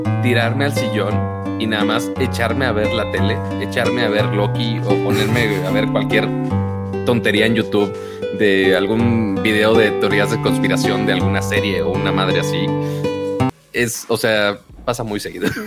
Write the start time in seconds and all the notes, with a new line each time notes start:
0.05 A2
0.42 D4
0.76 D4 C5
1.11 G2
1.45 D4
1.80 D4 B4
2.16 F#2
2.50 D4
2.84 D4 C5
3.17 G2
3.51 D4
3.84 D4 B4
4.19 B2
4.55 D4
4.90 D4 G4
5.28 D3
5.69 C4
6.10 C4 F#4
6.50 G2
6.93 G4
7.37 B4
7.80 A4
8.22 B4
8.64 G4
8.99 G2
9.36 B3
9.74 B3 G4
10.10 D3
10.47 C4
10.84 C4 F#4
11.20 G2
11.56 B4
11.94 D3
12.31 B4
12.68 D4
13.04 B4
13.40 C3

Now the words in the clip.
tirarme al sillón y nada más echarme a ver la tele, echarme a ver Loki o ponerme a ver cualquier tontería en YouTube de algún video de teorías de conspiración de alguna serie o una madre así. Es, o sea, pasa muy seguido.